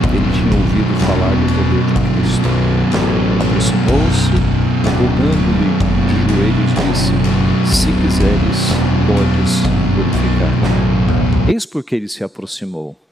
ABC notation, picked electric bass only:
X:1
M:4/4
L:1/8
Q:1/4=62
K:Clyd
V:1 name="Picked electric bass" clef=bass
D,,,2 E,,,2 G,,, B,,, A,,,2 | B,,,,2 D,,,2 F,,,2 F,,,2 | D,,,2 E,,,2 G,,, B,,, A,,,2 |]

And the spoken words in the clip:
Ele tinha ouvido falar do poder de Cristo. Aproximou-se e, rogando-lhe de joelhos, disse: Se quiseres, podes purificar-me. Eis porque ele se aproximou.